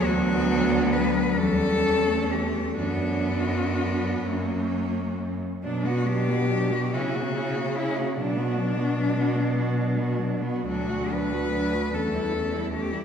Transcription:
<<
  \new Staff \with { instrumentName = "Cello" } { \time 6/8 \key b \minor \tempo 4. = 47 fis'4 b'8 a'4 g'8 | fis'2~ fis'8 r8 | d'16 fis'16 g'4 fis'4 e'16 cis'16 | d'2~ d'8 r8 |
fis'8 b'4 a'4 g'8 | }
  \new Staff \with { instrumentName = "Cello" } { \time 6/8 \key b \minor b4. cis'4. | d'4. cis'4~ cis'16 r16 | d'16 fis'16 d'16 fis'16 d'16 fis'16 e'16 fis'16 e'16 fis'16 e'16 fis'16 | d'16 fis'16 d'16 fis'16 d'16 fis'16 d'16 fis'16 d'16 fis'16 d'16 fis'16 |
d'16 fis'16 d'16 fis'16 d'16 fis'16 cis'16 e'16 cis'16 e'16 cis'16 e'16 | }
  \new Staff \with { instrumentName = "Cello" } { \time 6/8 \key b \minor fis4. g8. a8. | b4. ais4~ ais16 r16 | fis16 b16 fis16 b16 fis16 b16 cis'16 ais16 cis'16 ais16 cis'16 ais16 | fis16 b16 fis16 b16 fis16 b16 fis16 b16 fis16 b16 fis16 b16 |
fis16 a16 fis16 a16 fis16 a16 a16 g16 a16 g16 a16 g16 | }
  \new Staff \with { instrumentName = "Cello" } { \clef bass \time 6/8 \key b \minor d,4. e,4. | fis,4. fis,4~ fis,16 r16 | b,4. cis4. | b,2. |
d,4. e,4. | }
>>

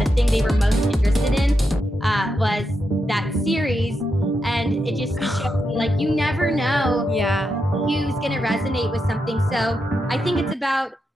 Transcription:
<<
  \new Staff \with { instrumentName = "Synth stab" } { \time 4/4 \key g \minor \tempo 4 = 137 r4. <g bes d'>16 r8. <g bes d'>16 r4 r16 | r2 r8 <g bes d'>16 r8. <g bes d'>16 r16 | r4. <g bes d'>16 r8. <g bes d'>16 r4 r16 | r2 r8 <g bes d'>16 r8. <g bes d'>16 r16 |
r4. <g bes d'>16 r4. <g bes d'>16 r8 | r2 r8 <g bes d'>16 r8. <g bes d'>16 r16 | }
  \new Staff \with { instrumentName = "Synth drone" } { \clef bass \time 4/4 \key g \minor <g, d>1 | <g, d>1~ | <g, d>1~ | <g, d>1~ |
<g, d>1~ | <g, d>1 | }
  \new Staff \with { instrumentName = "Acid bass" } { \clef bass \time 4/4 \key g \minor g,16 g,16 g,16 c16 bes16 g,16 g16 bes,16 g,16 g,16 g,16 bes,16 g16 g16 a,16 g,,16 | g,16 g,16 g,16 c16 bes16 g,16 g16 bes,16 g,16 g,16 g,16 c16 a,16 c16 f,16 g16 | g,16 g,16 g,16 c16 bes16 g,16 g16 bes,16 g,16 g,16 g,16 c16 a,16 c16 f,16 g16 | g,16 g,16 g,16 c16 bes16 g,16 g16 bes,16 g,16 g,16 g,16 c16 a,16 c16 f,16 g16 |
g,16 g,16 g,16 c16 bes16 g,16 g16 bes,16 g,16 g,16 c16 d16 c16 g16 g,16 f,16 | g,16 g,16 g,16 c16 f16 g,16 g16 bes,16 g,16 g,16 g,16 c16 a,16 c16 f,16 g16 | }
  \new Staff \with { instrumentName = "Analog synth bass" } { \clef bass \time 4/4 \key g \minor r8 g,,16 g,,16 r8 g,,16 g,16 r8 g,,16 g,,16 r8 g,,16 g,,16 | r1 | r1 | r1 |
r1 | r1 | }
  \new DrumStaff \with { instrumentName = "Drums" } \drummode { \time 4/4 <hh bd>16 hh16 hho16 hh16 <hh bd>16 hh16 hho16 hh16 <hh bd>16 <hh toml>16 <hho toml>16 hh16 <hh bd>16 hh16 hho16 <hh toml>16 | r4 r4 r4 r4 | r4 r4 r4 r4 | r4 r4 r4 r4 |
r4 r4 r4 r4 | r4 r4 r4 r4 | }
>>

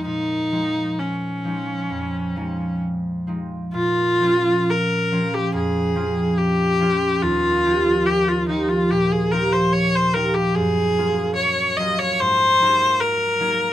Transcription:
<<
  \new Staff \with { instrumentName = "Viola" } { \time 4/4 \key bes \dorian \tempo 4 = 72 ees'4 des'2 r4 | f'4 bes'8. g'16 aes'4 g'4 | f'4 g'16 f'16 ees'16 f'16 g'16 aes'16 bes'16 c''16 des''16 c''16 bes'16 g'16 | aes'4 des''8 ees''16 des''16 c''4 bes'4 | }
  \new Staff \with { instrumentName = "Harp" } { \time 4/4 \key bes \dorian <bes, f aes c' ees' f'>8 <f aes c' ees'>4 <f aes c' ees'>8 f,8 <f aes c' ees'>4 <f aes c' ees'>8 | bes,8 <f c' des' f'>4 <f c' des' f'>8 f,8 <f c' des' f'>4 <f c' des' f'>8 | ees,8 <f c' ees' g'>4 <f c' ees' g'>8 bes,8 <f c' ees' g'>4 <f c' ees' g'>8 | ges,8 <ges bes f' aes'>4 <ges bes f' aes'>8 aes,8 <ges bes ees' aes'>4 <ges bes ees' aes'>8 | }
>>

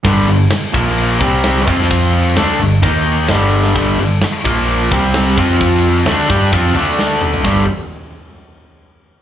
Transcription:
<<
  \new Staff \with { instrumentName = "Distorted electric guitar" } { \clef bass \time 4/4 \key g \minor \tempo 4 = 130 <g, d g>8 <g, d>8 r8 <bes, f bes>4 <c g c'>4 <f c' f'>8~ | <f c' f'>4 <d a d'>8 <g, d>8 <ees bes ees'>4 <g, d g>4 | <g, d g>8 <g, d>8 r8 <bes, f bes>4 <c g c'>4 <f c' f'>8~ | <f c' f'>4 <d a d'>8 <g d' g'>8 <f c' f'>8 <d a d'>4. |
<g, d g>8 r2. r8 | }
  \new Staff \with { instrumentName = "Distorted electric guitar" } { \clef bass \time 4/4 \key g \minor <g, d g>8 <g, d>8 r8 <bes, f bes>4 <c g c'>4 <f c' f'>8~ | <f c' f'>4 <d a d'>8 <g, d>8 <ees bes ees'>4 <g, d g>4 | <g, d g>8 <g, d>8 r8 <bes, f bes>4 <c g c'>4 <f c' f'>8~ | <f c' f'>4 <d a d'>8 <g d' g'>8 <f c' f'>8 <d a d'>4. |
<g, d g>8 r2. r8 | }
  \new Staff \with { instrumentName = "Picked electric bass" } { \clef bass \time 4/4 \key g \minor g,,8 g,,8 r8 bes,,4 c,4 f,8~ | f,4 d,8 g,,8 ees,4 g,,4 | g,,8 g,,8 r8 bes,,4 c,4 f,8~ | f,4 d,8 g,8 f,8 d,4. |
g,,8 r2. r8 | }
  \new DrumStaff \with { instrumentName = "Drums" } \drummode { \time 4/4 <cymc bd>8 cymc8 <cymc sn>8 <cymc bd>8 cymc8 <cymc bd>8 <cymc sn>8 <cymc bd>16 sn16 | <cymc bd>8 cymc8 <cymc sn>8 cymc8 <cymc bd>8 cymc8 <cymc sn>8 cymc16 sn16 | <cymc bd>8 cymc8 <cymc sn>8 <cymc bd>8 cymc8 <cymc bd>8 <cymc sn>8 <cymc bd sn>8 | <cymc bd>8 cymc8 <cymc sn>8 <cymc bd>8 <cymc bd>8 cymc8 sn8 toml16 tomfh16 |
<cymc bd>4 r4 r4 r4 | }
>>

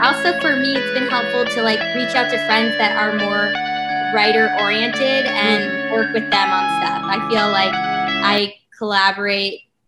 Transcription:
<<
  \new Staff \with { instrumentName = "Glockenspiel" } { \time 6/8 \key d \lydian \tempo 4. = 57 gis'''4 a'''8 a'''4 gis'''8 | gis'''4 a'''8 a'''4 gis'''8 | gis'''4 a'''8 a'''4 gis'''8 | e'''4 d'''8 e'''8 gis'''4 | }
  \new Staff \with { instrumentName = "Electric slide guitar" } { \time 6/8 \key d \lydian cis''8 cis''8 b'8 cis''8 d''8 e''8 | e''8 d''4 d''8 fis''4 | fis''8 e''8 d''8 cis''4 r8 | gis''4 r8 e''8 fis''8 e''8 | }
  \new Staff \with { instrumentName = "Ambient pad" } { \time 6/8 \key d \lydian r2. | r2. | r2. | <e gis cis' gis'>2. | }
  \new Staff \with { instrumentName = "Clean electric guitar" } { \clef bass \time 6/8 \key d \lydian <a, e gis cis'>8 e8 gis8 e4 e8 | d8 d8 a8 d4 d8 | d8 d8 a8 d8 cis'8 d8 | cis8 e8 e8 gis8 e8 cis'8 | }
  \new Staff \with { instrumentName = "Fingered electric bass" } { \clef bass \time 6/8 \key d \lydian r2. | r2. | r2. | cis,2. | }
>>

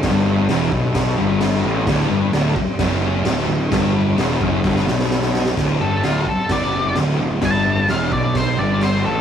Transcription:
<<
  \new Staff \with { instrumentName = "Lead electric guitar" } { \time 4/4 \key d \mixolydian \tempo 4 = 130 r1 | r1 | r1 | r8 a'8 f'8 a'8 d''4 r4 |
a''4 f''8 d''8 c''8 d''8 c''8 a'8 | }
  \new Staff \with { instrumentName = "Distorted electric guitar" } { \clef bass \time 4/4 \key d \mixolydian g,4 e,8 b,4 g,4 a,8 | d,8 g,8 d,8 r8 fis,4 d,8 d,8 | g,4 e,8 fis,8 g,8 b,4. | d,8 g,8 d,8 r8 fis,4 d,8 d,8 |
g,4 e,8 b,4 g,4 a,8 | }
  \new Staff \with { instrumentName = "Picked electric bass" } { \clef bass \time 4/4 \key d \mixolydian g,,4 e,,8 b,,4 g,,4 a,,8 | d,,8 g,,8 d,,8 r8 fis,,4 d,,8 d,,8 | g,,4 e,,8 fis,,8 g,,8 b,,4. | d,,8 g,,8 d,,8 r8 fis,,4 d,,8 d,,8 |
g,,4 e,,8 b,,4 g,,4 a,,8 | }
  \new DrumStaff \with { instrumentName = "Drums" } \drummode { \time 4/4 <cymc bd sn>4 <cymc sn>8 bd8 <cymc bd sn>4 <cymc sn>4 | <cymc bd sn>4 <cymc sn>8 bd8 <cymc bd sn>4 <cymc sn>4 | <cymc bd sn>4 <cymc sn>8 bd8 <bd sn>16 sn16 sn16 sn16 sn16 sn16 sn16 sn16 | <cymc bd sn>4 <cymc sn>8 bd8 <cymc bd sn>4 <cymc sn>4 |
<cymc bd sn>4 <cymc sn>8 bd8 <cymc bd sn>4 <cymc sn>4 | }
>>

